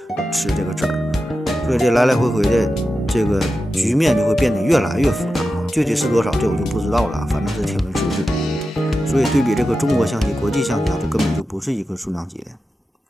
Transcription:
Already playing: G4
0.09 F#5
0.16 E3 A3 C4 D4 G4 F5
0.48 D#2 D#3 F3 G#3 A#3 C#4 F4 G#4, kick, closed hi-hat
0.65 D#3 G#3 C#4 F4, muted fretless electric bass stroke
0.82 D#2 D#5, closed hi-hat
1.14 F3 A#3 C#4 G#4, kick, closed hi-hat
1.30 D#3
1.46 D#2 F3 A#3 C#4 G#4 D#5, snare, closed hi-hat
1.62 D#2
1.79 F5, closed hi-hat
1.95 C#3
2.11 D#3 G#3 A#3 C#4 F4 G#4, closed hi-hat
2.28 muted fretless electric bass stroke
2.44 C#2 D#3 F#3 G#3 B3 C#4 D#4 F#4 G#4 C#5, kick, closed hi-hat
2.61 D#3 G#3 C#4 F#4
2.76 B1, closed hi-hat
3.08 F#3 B3 D#4 G#4, kick, closed hi-hat
3.26 C#2
3.41 C#2 F#3 B3 D#4 G#4, snare, closed hi-hat
3.58 G#1
3.73 F#2, closed hi-hat
4.05 B1 D#3 G#3 B3 C#4 D#4 G#4 D5, closed hi-hat
4.23 muted fretless electric bass stroke
4.38 F2 D#3 F3 A#3 C4 D#4 G4, kick, closed hi-hat
4.55 F3 A#3 D#4 F4, muted fretless electric bass stroke
4.71 F2 F5, closed hi-hat
5.04 D#3 A#3 C4 G4 D#5, kick, closed hi-hat
5.20 F3
5.35 F2 D#3 A#3 C4 G4 A#4, snare, closed hi-hat
5.52 F2
5.68 closed hi-hat
5.84 D3
6.00 F3 A#3 C4 D#4 G4 A#4 C5, closed hi-hat
6.18 muted fretless electric bass stroke
6.33 D2 E3 A3 C4 D4 G4, kick, closed hi-hat
6.49 E3 A3 D4 F#5
6.65 C2, closed hi-hat
6.97 E3 A3 C4 G4, kick, closed hi-hat
7.14 D2 F#4
7.30 D2 E3 A3 C4 G4, kick
7.47 A1, snare
7.63 G2, mid tom
7.79 kick
7.94 C2 E3 A3 C4 D4 G4, snare
8.12 muted fretless electric bass stroke, snare
8.27 D#2 D#3 F#3 G#3 C#4 F4 F#4 G#4, kick, crash
8.43 C#4 F4 G#4
8.60 muted fretless electric bass stroke, ride
8.76 D#3 G#3 C#4 F4 G#4
8.92 F#3 C#4 F4 G#4 A#4, kick, ride
9.03 C#5
9.09 D#2
9.15 F5
9.23 D#3 F#3 G#3 C#4 F4 F#4 G#4 A#5, snare, ride
9.40 C#4 F4 G#4 G#5
9.57 C#2 D#3 G#3 C#4 F4 F#5, ride
9.73 C#4 F4 G#4 F5, muted fretless electric bass stroke
9.88 F#2 F#3 C#4 F4 G#4 D#5, ride
10.06 D5
10.21 C#2 F#3 C#4 F4 G#4 C#5, kick, ride
10.37 C#4 F4 G#4 B4
10.53 A#4, muted fretless electric bass stroke, ride
10.70 D#3 C#4 F4 G#4
10.85 F#3 C#4 F4 F#4 G#4, kick, ride
11.04 D#2
11.18 D#3 F#3 G#3 C#4 D#4 F4 G#4, snare, ride
11.36 C#4 F4 G#4

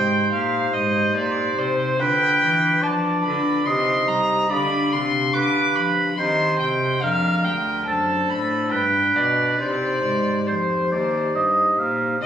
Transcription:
Already playing: G#2 D#4 G4 C5 G5
0.32 A#2 F5
0.74 G#2 D#5
1.15 A#2 C5 D5
1.58 C3 C5
1.97 D3 D4 F4 B4 G5
2.42 E3
2.82 F3 D5 A5
3.24 D3 B5
3.63 D#4 G4 C5 C6
3.67 C3 D#5
4.08 C2 A#5
4.47 D4 G4 F5 B5
4.51 D3 D5
4.92 C3 C6
5.33 D3 B4 D6
5.75 F3 B5
6.15 C4 G4 D#5 C6
6.19 D#3 C5
6.60 C3 G5
6.99 D4 G#4 D5 F5
7.03 F2 A#4
7.44 D2 G5
7.83 D4 C5 D5 A5
7.87 F#2 A4
8.30 A2 B5
8.68 D4 B4 D5 G5
8.72 G2
9.16 B2 D5
9.56 C3 D#4 G4 C5 D5
9.60 C3 C5
10.04 G#2
10.47 F2 C5
10.92 D#2 D5
11.34 G2 D#5
11.79 A#2 F5
12.22 C3 D#5

